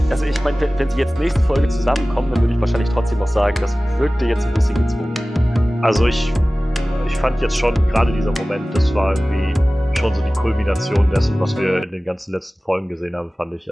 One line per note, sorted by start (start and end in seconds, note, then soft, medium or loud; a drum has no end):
0.00 0.98 F#1 loud
0.00 0.96 D#3 medium
0.00 3.06 D#3 medium
0.00 0.35 F#3 medium
0.00 2.33 F#3 medium
0.00 0.96 A#3 medium
0.00 0.36 D#4 medium
0.00 11.83 D#4 medium
0.00 0.96 F4 medium
0.00 0.96 F#4 medium
0.00 0.97 C#5 medium
0.00 2.33 C#5 medium
0.00 8.72 F5 medium
0.36 1.14 F#3 medium
0.36 1.95 C#4 medium
0.36 1.96 F4 medium
0.36 finger snap loud
0.96 1.18 D#2 medium
1.16 1.35 F#1 loud
1.16 1.55 F#3 medium
1.36 2.32 F#1 medium
1.36 kick medium
1.55 2.26 D#3 medium
1.55 1.94 F#3 medium
1.55 2.26 A#3 medium
1.55 2.26 F4 medium
1.55 2.26 F#4 medium
1.55 2.26 C#5 medium
1.55 kick medium
1.96 2.44 F#3 medium
1.96 2.44 C#4 medium
1.96 3.57 F4 medium
1.96 finger snap loud
2.35 3.52 A#1 loud
2.35 3.76 A#2 medium
2.35 2.74 A#2 medium
2.35 3.76 A#3 medium
2.35 3.76 F4 medium
2.35 5.92 G#4 medium
2.35 3.77 G#4 medium
2.35 5.92 A#4 medium
2.35 3.77 D#5 loud
2.35 kick loud
2.76 5.96 A#2 medium
3.56 4.52 A#1 loud
3.56 4.34 G#3 medium
3.56 5.16 D#4 medium
3.56 5.16 F4 medium
3.56 finger snap loud
4.36 4.75 G#3 medium
4.56 4.94 A#1 medium
4.56 kick medium
4.75 5.46 A#2 medium
4.75 5.14 G#3 medium
4.75 5.46 A#3 medium
4.75 5.46 F4 medium
4.75 5.46 G#4 medium
4.75 5.46 F5 medium
4.75 kick medium
5.16 6.04 G#3 medium
5.16 6.76 D#4 medium
5.16 6.77 F4 medium
5.16 finger snap loud
5.36 5.93 A#2 medium
5.36 kick medium
5.55 5.90 A#2 medium
5.55 5.91 A#3 medium
5.55 5.91 F4 medium
5.55 5.91 G#4 medium
5.55 5.91 D#5 medium
5.55 kick medium
5.95 6.34 D#1 loud
5.95 7.36 D#3 medium
5.95 8.75 D#3 medium
5.95 8.73 F#3 medium
5.95 7.36 A#3 medium
5.95 7.36 F4 medium
5.95 7.36 F#4 medium
5.95 8.73 C#5 medium
5.95 7.37 C#5 medium
5.95 kick loud
5.95 closed hi-hat medium
6.35 7.72 D#1 medium
6.35 kick medium
6.35 closed hi-hat medium
6.76 7.55 F#3 medium
6.76 8.36 C#4 medium
6.76 8.36 F4 medium
6.76 finger snap loud
6.76 closed hi-hat medium
7.15 closed hi-hat medium
7.56 7.95 F#3 medium
7.56 closed hi-hat medium
7.76 7.95 D#1 medium
7.76 kick loud
7.95 8.34 D#1 medium
7.95 8.66 D#3 medium
7.95 8.35 F#3 medium
7.95 8.66 A#3 medium
7.95 8.66 F4 medium
7.95 8.66 F#4 medium
7.95 8.66 C#5 medium
7.95 kick medium
7.95 closed hi-hat medium
8.36 9.95 F#3 medium
8.36 9.96 C#4 medium
8.36 8.84 F4 medium
8.36 finger snap loud
8.36 closed hi-hat medium
8.75 9.53 C#2 medium
8.75 10.16 C#3 medium
8.75 9.15 C#3 medium
8.75 10.16 B3 medium
8.75 10.16 D#4 medium
8.75 10.16 F#4 medium
8.75 11.83 B4 medium
8.75 11.83 C#5 medium
8.75 10.17 C#5 loud
8.75 11.83 F#5 medium
8.75 kick medium
8.75 closed hi-hat medium
9.16 11.83 C#3 medium
9.16 closed hi-hat medium
9.55 9.94 B1 loud
9.55 kick medium
9.55 closed hi-hat medium
9.96 10.78 C#2 loud
9.96 10.75 F#3 medium
9.96 11.55 B3 medium
9.96 11.56 D#4 medium
9.96 finger snap loud
9.96 closed hi-hat medium
10.35 closed hi-hat medium
10.76 10.95 C#3 medium
10.76 11.15 F#3 medium
10.76 closed hi-hat medium
10.96 11.15 C#2 medium
10.96 kick loud
11.15 11.54 G#2 loud
11.15 11.83 C#3 medium
11.15 11.55 F#3 medium
11.15 11.83 B3 medium
11.15 11.83 D#4 medium
11.15 11.83 F#4 medium
11.15 11.83 G#4 medium
11.15 kick medium
11.15 closed hi-hat medium
11.56 11.83 F#3 medium
11.56 11.83 B3 medium
11.56 11.83 D#4 medium
11.56 11.75 A#4 medium
11.56 11.75 D#5 medium
11.76 11.83 C#5 medium
11.76 11.83 F#5 medium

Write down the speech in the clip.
Also ich meine, wenn, wenn, sie jetzt nächste Folge zusammenkommen, dann würde ich wahrscheinlich trotzdem noch sagen, das wirkte jetzt ein bisschen gezwungen. Also ich ich fand jetzt schon, gerade dieser Moment, das war irgendwie schon so die Kulmination dessen, was wir in den ganzen letzten Folgen gesehen haben, fand ich.